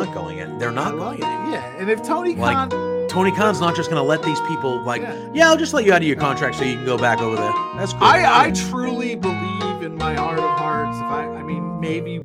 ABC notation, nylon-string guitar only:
X:1
M:2/4
L:1/8
Q:1/4=79
K:Ebm
V:1 name="Nylon-string guitar"
E, [B,FG] B,, [EFG] | =B,, [^A,=B,^D] ^F,, [^F,B,D] | A,, [A,CG] E, [A,CG] | B,, [A,B,=D] F,, [A,B,D] |
E, [EFG] B, [EFG] | =B,, [^A,=B,^D] ^F, [A,B,D] | A, [GAc] E, [GAc] | B, [AB=d] F, [ABd] |]